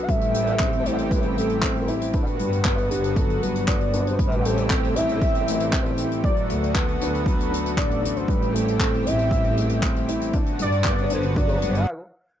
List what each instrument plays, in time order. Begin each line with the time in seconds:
Already playing: felt piano F#3 A3 B3 D4 F#4
0.02 soft synth lead F#5
0.09 double bass section A1, analog synth pad E3 A3 C4 G4, felt piano G3, soft synth lead E5, kick, closed hi-hat
0.21 closed hi-hat
0.34 felt piano A3, closed hi-hat
0.47 closed hi-hat
0.60 felt piano C4, kick, clap, closed hi-hat
0.73 closed hi-hat
0.85 double bass section A1, felt piano E4, soft synth lead C5, closed hi-hat
0.98 closed hi-hat
1.11 felt piano G3, soft synth lead B4, kick, closed hi-hat
1.22 closed hi-hat
1.37 felt piano A3, soft synth lead A4, closed hi-hat
1.49 closed hi-hat
1.62 felt piano C4, kick, clap, closed hi-hat
1.76 closed hi-hat
1.88 felt piano E4, closed hi-hat
2.01 closed hi-hat
2.13 analog synth pad D3 B3 F#4, felt piano D4, soft synth lead B4, kick, closed hi-hat
2.27 closed hi-hat
2.39 double bass section G2, felt piano G3, closed hi-hat
2.52 closed hi-hat
2.65 felt piano B3, kick, clap, closed hi-hat
2.78 closed hi-hat
2.90 double bass section G1, felt piano D4, soft synth lead G4, closed hi-hat
3.04 closed hi-hat
3.15 felt piano F#3, soft synth lead A4, kick, closed hi-hat
3.30 closed hi-hat
3.42 double bass section G1, felt piano G3, soft synth lead B4, closed hi-hat
3.56 closed hi-hat
3.67 felt piano B3, soft synth lead D5, kick, clap, closed hi-hat
3.81 closed hi-hat
3.93 felt piano D4, closed hi-hat
4.07 soft synth lead C5, closed hi-hat
4.19 double bass section A1, analog synth pad E3 A3 C4 G4, felt piano G3, soft synth lead B4, kick, closed hi-hat
4.32 closed hi-hat
4.45 felt piano A3, soft synth lead A4, closed hi-hat
4.57 closed hi-hat
4.70 felt piano C4, kick, clap, closed hi-hat
4.84 closed hi-hat
4.95 double bass section A1, felt piano E4, soft synth lead E5, closed hi-hat
5.09 closed hi-hat
5.21 kick, closed hi-hat
5.35 closed hi-hat
5.48 felt piano A3, closed hi-hat
5.60 closed hi-hat
5.73 felt piano C4, kick, clap, closed hi-hat
5.86 closed hi-hat
5.98 felt piano E4, closed hi-hat
6.12 closed hi-hat
6.23 analog synth pad D3 B3 F#4, felt piano F#3, soft synth lead D5, kick, closed hi-hat
6.36 closed hi-hat
6.50 double bass section D2, felt piano A3, closed hi-hat
6.63 closed hi-hat
6.75 felt piano B3, kick, clap, closed hi-hat
6.88 closed hi-hat
7.01 double bass section D2, felt piano D4, soft synth lead B4, closed hi-hat
7.14 closed hi-hat
7.26 felt piano F#3, soft synth lead B4, kick, closed hi-hat
7.40 closed hi-hat
7.51 felt piano D4, closed hi-hat
7.66 closed hi-hat
7.76 double bass section A1, felt piano D4, soft synth lead D5, kick, clap, closed hi-hat
7.91 closed hi-hat
8.03 felt piano D4, closed hi-hat
8.16 soft synth lead C5, closed hi-hat
8.28 double bass section A1, analog synth pad E3 C4 G4, felt piano G3, soft synth lead B4, kick, closed hi-hat
8.42 closed hi-hat
8.53 felt piano A3, soft synth lead A4, closed hi-hat
8.68 closed hi-hat
8.80 felt piano C4, kick, clap, closed hi-hat
8.94 closed hi-hat
9.05 double bass section A1, felt piano E4, soft synth lead E5, closed hi-hat
9.19 closed hi-hat
9.31 felt piano G3, kick, closed hi-hat
9.44 closed hi-hat
9.57 felt piano A3, closed hi-hat
9.69 closed hi-hat
9.82 felt piano C4, kick, clap, closed hi-hat
9.96 closed hi-hat
10.08 felt piano E4, closed hi-hat
10.21 closed hi-hat
10.33 analog synth pad D3 B3 F#4, felt piano D4, kick, closed hi-hat
10.46 closed hi-hat
10.59 double bass section G2, felt piano G3, soft synth lead D5, closed hi-hat
10.72 closed hi-hat
10.84 felt piano B3, kick, clap, closed hi-hat
10.98 closed hi-hat
11.10 double bass section G1, felt piano D4, soft synth lead C5, closed hi-hat
11.23 closed hi-hat
11.36 felt piano F#3, soft synth lead D5, kick, closed hi-hat
11.49 closed hi-hat
11.62 double bass section G1, felt piano G3, closed hi-hat
11.75 closed hi-hat